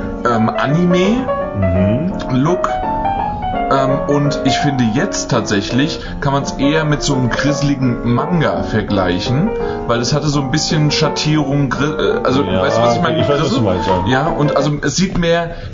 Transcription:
0.00 0.20 G3 medium
0.00 0.20 A3 soft
0.00 0.20 A#3 soft
0.00 0.21 C#4 medium
0.32 0.63 D2 medium
0.32 0.55 F#5 medium
0.55 0.68 E5 medium
0.68 0.92 F#3 medium
0.68 0.92 C#4 soft
0.68 0.92 D4 medium
0.68 0.91 D5 medium
0.90 1.03 C#5 medium
1.03 1.34 A1 medium
1.03 1.26 B4 medium
1.28 1.40 C#5 loud
1.39 1.63 F#3 medium
1.39 1.63 C#4 soft
1.39 1.63 D4 medium
1.39 1.62 D5 medium
1.62 1.75 E5 loud
1.74 2.05 F2 medium
1.74 1.89 D#5 loud
2.10 2.34 F3 medium
2.10 2.35 A3 medium
2.10 2.35 C#4 medium
2.10 2.35 D#4 medium
2.45 2.77 C2 medium
2.45 2.70 D#5 medium
2.69 2.82 F#5 medium
2.81 3.05 F3 medium
2.81 3.06 A3 soft
2.81 3.06 C#4 medium
2.81 3.06 D#4 medium
2.81 3.05 A5 loud
3.05 3.17 G5 loud
3.15 3.47 A#1 medium
3.15 3.40 G#5 medium
3.42 3.54 F#5 loud
3.52 3.76 G#3 medium
3.52 3.77 A#3 medium
3.52 3.76 C4 medium
3.52 3.77 C#4 medium
3.52 3.76 F5 loud
3.77 3.89 D#5 medium
3.88 4.19 F1 medium
3.88 4.19 F2 medium
3.88 4.11 C#5 medium
4.11 4.24 D5 loud
4.23 4.47 G#3 medium
4.23 4.47 A#3 medium
4.23 4.48 C4 medium
4.23 4.48 C#4 medium
4.23 4.47 D#5 medium
4.47 4.59 F5 loud
4.59 4.90 D#2 medium
4.59 5.27 F#5 medium
4.96 5.20 F#3 medium
4.96 5.20 C#4 medium
4.96 5.21 D#4 medium
5.32 5.63 C2 medium
5.32 5.63 E3 medium
5.68 5.92 A#3 medium
5.68 5.93 C4 medium
5.68 5.93 D4 medium
5.68 5.93 E4 medium
6.05 6.35 F2 medium
6.40 6.64 F3 medium
6.40 6.64 G3 soft
6.40 6.64 A3 medium
6.40 6.65 D4 medium
6.63 6.75 C#5 medium
6.76 7.07 C2 medium
6.76 6.98 D5 medium
6.98 7.10 F4 medium
7.10 7.35 F3 medium
7.10 7.35 G3 soft
7.10 7.35 A3 soft
7.10 7.35 D4 medium
7.10 7.34 A4 medium
7.35 7.47 C5 medium
7.47 7.78 A#1 medium
7.47 7.61 C#5 medium
7.80 8.05 G#3 medium
7.80 8.05 A#3 medium
7.80 8.06 C#4 medium
8.05 8.18 A#4 medium
8.17 8.48 A1 medium
8.17 8.40 A4 medium
8.53 8.77 G3 medium
8.53 8.77 A3 medium
8.53 8.77 B3 soft
8.53 8.77 C#4 soft
8.53 8.77 F#4 medium
8.88 9.19 G#2 medium
8.88 9.19 C4 medium
9.25 9.48 G#3 medium
9.25 9.49 A#3 medium
9.25 9.49 C4 medium
9.25 9.49 G4 medium
9.46 9.59 A#4 medium
9.60 9.90 D#2 medium
9.60 9.82 G#4 medium
9.96 10.20 G#3 medium
9.96 10.20 A#3 medium
9.96 10.20 C4 soft
9.96 10.20 G4 medium
10.33 10.63 A1 medium
10.69 10.92 A3 medium
10.69 10.92 B3 medium
10.69 10.92 C4 medium
10.69 10.93 G4 medium
10.89 11.02 A#4 medium
11.02 11.34 D2 medium
11.02 11.34 F#3 medium
11.02 11.18 A4 medium
11.38 11.63 C4 medium
11.38 11.63 D4 soft
11.38 11.63 F#4 medium
11.75 12.06 G2 medium
11.75 11.99 A#4 medium
11.98 12.11 D4 medium
12.10 12.35 A3 medium
12.10 12.35 A#3 medium
12.10 12.35 F4 medium
12.10 12.35 G4 medium
12.35 12.47 A4 medium
12.47 12.78 D2 medium
12.47 12.70 A#4 medium
12.66 12.68 C#5 medium
12.71 12.83 D5 loud
12.83 13.07 A3 medium
12.83 13.07 A#3 soft
12.83 13.07 F4 medium
12.83 13.07 G4 medium
12.83 13.06 F5 loud
13.06 13.19 D#5 medium
13.19 13.49 C2 medium
13.19 13.49 E3 medium
13.19 13.52 E5 medium
13.54 13.78 A3 medium
13.54 13.78 A#3 medium
13.54 13.78 C4 medium
13.54 13.79 D4 medium
13.54 13.79 E4 medium
13.75 13.89 A5 medium
13.90 14.20 G1 medium
13.90 14.12 A#5 medium
14.12 14.24 G5 medium
14.25 14.49 A3 medium
14.25 14.49 A#3 medium
14.25 14.49 C4 medium
14.25 14.49 D4 medium
14.25 14.49 E4 medium
14.25 14.48 E5 medium
14.46 14.59 C5 loud
14.60 14.67 F2 medium
14.60 14.67 D5 medium

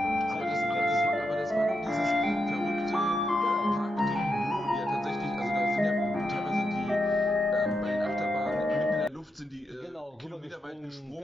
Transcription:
0.00 1.82 G2 medium
0.00 0.42 G5 medium
0.05 0.63 A3 soft
0.40 0.98 F4 soft
0.40 1.14 F5 medium
0.77 1.35 A4 soft
1.13 1.72 F4 soft
1.13 1.48 D5 medium
1.49 1.87 A3 soft
1.49 1.69 E5 medium
1.68 1.85 G5 medium
1.86 3.94 A#1 medium
1.86 2.24 F5 medium
2.23 2.80 G#3 soft
2.23 2.95 G5 medium
2.59 3.15 F4 soft
2.94 3.49 G#4 soft
2.94 3.29 D6 medium
3.28 3.84 F4 soft
3.28 3.73 C6 medium
3.63 3.98 G#3 soft
3.97 6.10 C#2 soft
3.97 4.17 A#5 medium
4.15 4.33 G5 medium
4.31 4.91 G#3 soft
4.31 4.52 G#5 medium
4.51 4.69 B5 medium
4.67 5.27 F4 soft
4.67 4.88 A#5 medium
4.86 5.04 G#5 medium
5.04 5.64 G#4 soft
5.04 5.42 G5 medium
5.40 6.00 F4 soft
5.40 5.79 F5 medium
5.78 6.14 G#3 soft
5.78 5.99 D#5 medium
5.97 6.16 F5 medium
6.14 7.61 F2 soft
6.14 6.90 G5 medium
6.50 7.11 G#3 soft
6.88 7.50 G4 soft
6.88 7.67 D#5 medium
7.27 7.66 G#4 soft
7.65 8.44 G#2 soft
7.65 7.85 C5 medium
7.86 8.06 D#5 soft
8.05 8.43 G4 soft
8.05 8.43 C5 soft
8.05 8.48 F5 medium
8.46 9.07 D#2 soft
8.46 9.07 D#5 medium
8.89 9.07 G3 soft

